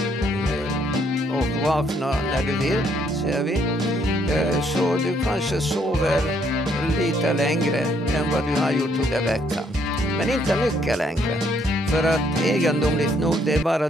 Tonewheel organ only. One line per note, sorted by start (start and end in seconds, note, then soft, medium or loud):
0.00 0.43 G4 medium
0.69 1.01 F3 medium
0.69 1.01 A3 soft
0.69 1.02 D4 medium
0.97 1.17 F4 medium
1.20 1.43 E4 medium
1.42 1.63 F3 soft
1.42 1.63 A3 soft
1.42 1.65 D4 medium
1.68 1.91 E4 medium
1.91 2.12 F4 medium
2.17 2.39 G4 medium
2.40 2.53 A4 medium
2.57 2.71 G4 medium
2.63 4.26 F3 medium
2.63 4.28 D4 medium
2.72 2.86 F4 medium
2.87 3.10 E4 medium
3.10 3.33 F4 medium
3.34 3.63 G4 medium
3.65 3.97 A4 medium
3.96 4.25 G4 medium
4.27 4.59 F3 medium
4.27 4.59 A3 soft
4.27 4.60 D4 medium
4.27 4.60 A4 medium
4.61 4.90 A#4 medium
4.90 5.23 C5 medium
5.24 5.48 A#4 medium
5.49 5.88 A4 loud
5.88 6.03 C5 medium
6.03 6.70 D5 loud
6.88 8.07 F3 soft
6.88 8.09 D4 medium
6.88 7.13 A4 medium
7.12 7.35 C5 medium
7.39 7.87 A#4 medium
7.85 8.09 A4 medium
8.09 8.40 F3 medium
8.09 8.40 A3 soft
8.09 8.41 D4 medium
8.09 8.25 G4 medium
8.24 8.46 A4 medium
8.80 9.04 A4 medium
9.06 9.19 G4 medium
9.21 9.36 F4 medium
9.37 9.52 G4 medium
9.52 9.63 A4 medium
10.00 10.31 F3 medium
10.00 10.31 A3 soft
10.00 10.32 D4 medium
10.47 10.63 D5 medium
10.62 10.77 C5 medium
10.70 10.91 F3 soft
10.70 10.91 A3 soft
10.70 10.92 D4 soft
10.79 10.95 A#4 medium
10.95 11.16 A4 medium
11.87 13.63 F3 medium
11.87 13.63 A3 medium
11.87 13.63 D4 medium
12.37 12.53 F4 medium
12.52 12.67 E4 medium
12.68 12.84 G4 medium
12.83 13.06 A4 medium